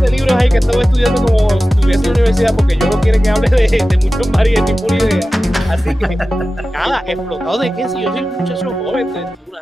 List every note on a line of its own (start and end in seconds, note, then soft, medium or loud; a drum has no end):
0.07 0.14 F#1 medium
0.07 0.17 F#3 medium
0.07 closed hi-hat medium
0.18 0.25 F#1 loud
0.18 open hi-hat loud
0.29 0.36 F#2 medium
0.29 0.39 C#4 loud
0.29 closed hi-hat medium
0.40 kick loud
0.40 closed hi-hat medium
0.51 0.58 F#1 medium
0.51 0.55 F3 loud
0.51 closed hi-hat medium
0.62 0.69 F#1 loud
0.62 open hi-hat loud
0.73 0.80 F#1 loud
0.73 0.79 F#3 loud
0.73 closed hi-hat medium
0.84 0.93 F#3 medium
0.84 kick loud
0.84 closed hi-hat medium
0.95 1.02 F#1 medium
0.95 open hi-hat medium
1.06 1.13 F#1 loud
1.06 1.25 F#3 medium
1.06 1.25 C#4 medium
1.06 1.15 C#4 loud
1.06 1.25 F#4 medium
1.06 open hi-hat loud
1.17 1.24 F#1 medium
1.17 closed hi-hat medium
1.27 1.31 F3 loud
1.27 kick loud
1.27 closed hi-hat medium
1.38 1.46 F#2 medium
1.38 closed hi-hat medium
1.49 1.57 F#2 loud
1.49 1.56 F#3 loud
1.49 open hi-hat loud
1.60 1.68 F#2 medium
1.60 1.70 F#3 medium
1.60 closed hi-hat medium
1.71 kick loud
1.71 closed hi-hat medium
1.82 1.90 F#1 medium
1.82 1.92 C#4 loud
1.82 closed hi-hat medium
1.93 2.01 F#1 loud
1.93 open hi-hat loud
2.04 2.12 F#1 medium
2.04 2.08 F3 loud
2.04 closed hi-hat medium
2.15 kick loud
2.15 closed hi-hat medium
2.26 2.33 F#1 medium
2.26 2.33 F#3 loud
2.26 closed hi-hat medium
2.37 2.44 F#1 loud
2.37 2.47 F#3 medium
2.37 open hi-hat loud
2.48 2.55 F#1 medium
2.48 closed hi-hat medium
2.59 2.69 C#4 loud
2.59 kick loud
2.59 closed hi-hat medium
2.70 2.77 F#1 medium
2.70 closed hi-hat medium
2.81 2.88 F#1 loud
2.81 2.85 F3 loud
2.81 3.00 F#3 medium
2.81 3.00 C#4 medium
2.81 3.00 F#4 loud
2.81 open hi-hat loud
2.92 2.99 F#1 medium
2.92 closed hi-hat medium
3.03 3.09 F#3 loud
3.03 kick loud
3.03 closed hi-hat medium
3.14 3.21 F#1 medium
3.14 3.23 F#3 medium
3.14 closed hi-hat medium
3.25 3.32 F#1 loud
3.25 open hi-hat loud
3.36 3.43 F#1 medium
3.36 3.45 C#4 loud
3.36 closed hi-hat medium
3.46 kick loud
3.46 closed hi-hat medium
3.57 3.65 F#1 medium
3.57 3.61 F3 loud
3.57 closed hi-hat medium
3.68 3.76 F#1 loud
3.68 open hi-hat loud
3.79 3.87 F#2 medium
3.79 3.86 F#3 loud
3.79 closed hi-hat medium
3.90 4.00 F#3 medium
3.90 kick loud
3.90 closed hi-hat medium
4.01 4.09 F#1 medium
4.01 closed hi-hat medium
4.12 4.20 F#1 loud
4.12 4.22 C#4 loud
4.12 open hi-hat loud
4.23 4.31 F#1 loud
4.23 closed hi-hat medium
4.34 4.38 F3 loud
4.34 kick loud
4.34 closed hi-hat medium
4.45 4.52 F#1 medium
4.45 open hi-hat medium
4.56 4.63 F#1 loud
4.56 4.75 F#3 medium
4.56 4.62 F#3 loud
4.56 4.75 C#4 medium
4.56 4.75 F#4 loud
4.56 open hi-hat loud
4.67 4.74 F#1 medium
4.67 4.77 F#3 medium
4.67 closed hi-hat medium
4.78 closed hi-hat medium
4.89 4.96 F#2 medium
4.89 4.98 C#4 loud
4.89 closed hi-hat medium
5.00 5.07 F#1 loud
5.00 5.06 A3 loud
5.00 open hi-hat loud
5.11 5.18 F#2 medium
5.11 5.15 D4 loud
5.11 closed hi-hat medium
5.22 closed hi-hat medium
5.33 5.40 F#2 medium
5.33 5.42 A3 medium
5.33 clap medium
5.33 closed hi-hat medium
5.43 5.51 F#1 loud
5.43 5.53 F3 loud
5.43 open hi-hat loud
5.55 5.62 F#1 medium
5.55 5.61 F#3 loud
5.55 clap loud
5.55 closed hi-hat medium
5.65 5.75 F#3 medium
5.65 9.35 F#4 medium
5.65 sub drop medium
5.85 5.97 C#4 loud
5.85 9.35 C#5 medium
5.97 9.35 F#5 medium
6.09 6.13 F3 loud
6.31 6.38 F#3 loud
6.31 6.51 F#3 medium
6.31 6.51 C#4 medium
6.31 6.51 F#4 medium
6.42 6.52 F#3 medium
6.64 6.74 C#4 loud
6.86 6.90 F3 medium
7.08 7.14 F#3 loud
7.19 7.29 F#3 medium
7.41 7.50 C#4 loud
7.62 7.66 F3 loud
7.84 7.91 F#3 loud
7.96 8.05 F#3 medium
8.06 8.26 F#3 medium
8.06 8.26 C#4 medium
8.06 8.26 F#4 medium
8.17 8.27 C#4 loud
8.39 8.43 F3 medium
8.61 8.68 F#3 loud
8.72 8.82 F#3 medium
8.94 9.04 C#4 loud
9.16 9.20 F3 loud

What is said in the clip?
de libros ahí que he estado estudiando como si estuviese en la universidad porque yo no quiero que hable de, de muchos mares ni pura idea. Así que, nada, explotado de qué si yo soy un muchacho joven, 31